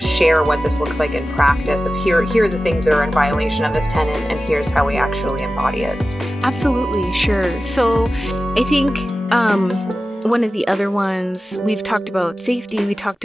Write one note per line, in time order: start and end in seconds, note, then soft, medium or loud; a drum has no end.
0.00 1.65 B3 medium
0.00 1.64 B3 medium
0.00 1.65 F#4 medium
0.04 0.37 B1 loud
0.04 1.67 D3 medium
0.04 0.44 B3 medium
0.04 1.67 D4 medium
0.04 3.30 F#4 medium
0.04 3.30 C#5 medium
0.04 1.66 C#5 medium
0.04 0.82 B5 loud
0.04 kick loud
0.04 closed hi-hat medium
0.35 0.45 F#2 loud
0.35 closed hi-hat medium
0.45 0.65 A1 loud
0.45 0.85 B3 medium
0.45 closed hi-hat medium
0.66 1.19 B1 loud
0.66 1.06 C#4 medium
0.66 kick loud
0.76 closed hi-hat medium
0.87 1.47 B3 medium
0.87 snare loud
0.87 closed hi-hat medium
1.07 1.26 C#4 medium
1.17 1.29 C#2 loud
1.17 closed hi-hat medium
1.28 1.37 B1 loud
1.28 1.69 C#4 medium
1.38 1.48 B1 loud
1.38 kick loud
1.48 2.68 F#1 loud
1.48 1.69 B3 medium
1.48 kick loud
1.48 closed hi-hat medium
1.65 3.32 C#3 medium
1.65 3.28 F#3 medium
1.65 2.09 F#3 medium
1.65 3.32 A#3 medium
1.65 3.29 F#4 medium
1.65 2.47 C#6 loud
1.65 closed hi-hat medium
1.70 3.30 A#4 medium
1.70 3.32 C#5 medium
2.00 closed hi-hat medium
2.10 2.50 F#3 medium
2.10 closed hi-hat medium
2.30 2.70 A#3 medium
2.30 cross-stick medium
2.51 3.11 F#3 medium
2.51 closed hi-hat medium
2.72 3.31 F#1 loud
2.72 2.91 A#3 medium
2.72 kick medium
2.82 closed hi-hat medium
2.92 3.33 A#3 medium
2.92 3.12 A#5 medium
2.92 snare loud
3.12 3.33 F#3 medium
3.12 3.32 F#5 medium
3.12 cross-stick loud
3.12 open hi-hat medium
3.23 closed hi-hat medium
3.29 3.55 A1 loud
3.29 4.96 E3 medium
3.29 4.92 A3 medium
3.29 3.73 A3 loud
3.29 8.22 B3 medium
3.29 4.94 A4 medium
3.29 4.96 A4 medium
3.29 4.96 C#5 medium
3.29 4.11 A5 loud
3.29 kick loud
3.29 closed hi-hat medium
3.34 4.95 B4 medium
3.34 4.96 C#5 medium
3.54 3.73 A2 loud
3.65 closed hi-hat medium
3.74 3.94 A2 loud
3.74 4.14 A3 medium
3.74 closed hi-hat medium
3.95 4.48 A1 loud
3.95 4.35 B3 medium
3.95 kick loud
4.05 closed hi-hat medium
4.15 4.76 A3 medium
4.15 snare loud
4.15 closed hi-hat medium
4.36 4.55 B3 medium
4.46 4.66 B1 loud
4.46 closed hi-hat medium
4.57 4.98 B3 medium
4.67 4.76 A1 loud
4.67 kick loud
4.77 5.96 G1 loud
4.77 4.97 A3 medium
4.77 kick loud
4.77 closed hi-hat medium
4.94 8.23 D3 medium
4.94 6.57 G3 medium
4.94 5.38 G3 loud
4.94 6.58 G4 medium
4.94 6.60 G4 medium
4.94 6.60 D5 medium
4.94 5.76 B5 loud
4.98 6.59 B4 medium
4.98 6.60 D5 medium
4.98 closed hi-hat medium
5.29 closed hi-hat medium
5.39 5.78 G3 medium
5.39 closed hi-hat medium
5.59 5.99 B3 medium
5.80 6.40 G3 medium
5.80 closed hi-hat medium
6.00 6.59 G2 loud
6.00 6.20 B3 medium
6.00 kick medium
6.11 closed hi-hat medium
6.21 6.61 B3 medium
6.21 snare loud
6.41 6.62 G3 medium
6.41 6.61 G5 medium
6.41 open hi-hat medium
6.52 closed hi-hat medium
6.58 6.94 B1 loud
6.58 8.21 B3 medium
6.58 7.02 B3 medium
6.58 8.22 F#4 medium
6.58 9.87 F#4 medium
6.58 9.87 C#5 medium
6.58 7.40 B5 loud
6.58 kick loud
6.62 8.25 D4 medium
6.62 8.24 C#5 medium
6.62 closed hi-hat medium
6.93 7.03 F#2 loud
6.93 closed hi-hat medium
7.03 7.23 A1 loud
7.03 7.43 B3 medium
7.03 closed hi-hat medium
7.24 7.76 B1 loud
7.24 7.63 C#4 medium
7.24 kick loud
7.34 closed hi-hat medium
7.44 8.05 B3 medium
7.44 snare loud
7.44 closed hi-hat medium
7.65 7.84 C#4 medium
7.75 7.87 C#2 loud
7.75 closed hi-hat medium
7.85 7.95 B1 loud
7.85 8.26 C#4 medium
7.96 8.05 B1 loud
7.96 kick loud
8.06 9.04 F#1 loud
8.06 8.26 B3 medium
8.06 kick loud
8.06 closed hi-hat medium
8.22 9.89 C#3 medium
8.22 9.85 F#3 medium
8.22 8.66 F#3 medium
8.22 9.89 A#3 medium
8.22 9.87 F#4 medium
8.22 9.04 C#6 loud
8.22 closed hi-hat medium
8.27 9.88 A#4 medium
8.27 9.89 C#5 medium
8.58 closed hi-hat medium
8.67 9.07 F#3 medium
8.67 closed hi-hat medium
8.88 9.28 A#3 medium
8.88 cross-stick medium
9.08 9.69 F#3 medium
9.08 closed hi-hat medium
9.29 9.48 A#3 medium
9.40 closed hi-hat medium
9.49 9.91 A#3 medium
9.49 9.69 A#5 medium
9.49 snare loud
9.69 9.91 F#3 medium
9.69 9.89 F#5 medium
9.69 cross-stick loud
9.69 open hi-hat soft
9.81 closed hi-hat medium
9.87 11.50 A3 medium
9.87 11.51 A4 medium
9.87 closed hi-hat medium
9.87 crash loud
9.92 11.52 B4 medium
9.92 11.54 C#5 medium
10.22 closed hi-hat medium
10.32 closed hi-hat medium
10.62 closed hi-hat medium
10.73 snare loud
10.73 closed hi-hat medium
11.04 closed hi-hat medium
11.35 closed hi-hat medium
11.51 13.14 G3 medium
11.51 13.15 G4 medium
11.55 13.15 B4 medium
11.55 13.15 D5 medium
11.55 closed hi-hat medium
11.86 closed hi-hat medium
11.96 closed hi-hat medium
12.38 closed hi-hat medium
12.69 closed hi-hat medium
12.78 snare loud
12.99 open hi-hat soft
13.09 closed hi-hat medium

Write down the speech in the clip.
share what this looks like in practice of here, here are the things that are in violation of this tenant, and here's how we actually embody it. Absolutely, sure. So I think um, one of the other ones, we've talked about safety, we talked